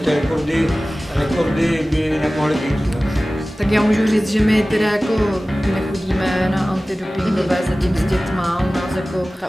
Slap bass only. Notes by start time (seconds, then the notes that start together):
0.06 muted slap bass stroke
0.23 D#2
0.53 C#2
0.69 D#2
1.16 D#2
1.31 muted slap bass stroke
1.46 C#2
2.23 D#2
2.70 C#2
2.85 C2
3.01 C#2
3.16 D#2
3.63 C#2
3.77 muted slap bass stroke
3.93 D#2
4.40 D#2
4.70 D#3
5.02 muted slap bass stroke
5.18 D#2
5.48 C#2
5.63 D#2
6.10 D#2
6.25 muted slap bass stroke
6.41 C#2
7.18 D#2
7.66 C#2
7.81 C2
7.98 C#2
8.12 D#2
8.59 C#2
8.74 muted slap bass stroke
8.91 D#2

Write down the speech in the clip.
ty rekordy, rekordy by nemohly být. Ne? Tak já můžu říct, že my teda jako nechodíme na antidopingové zatím s dětma, u nás jako Ta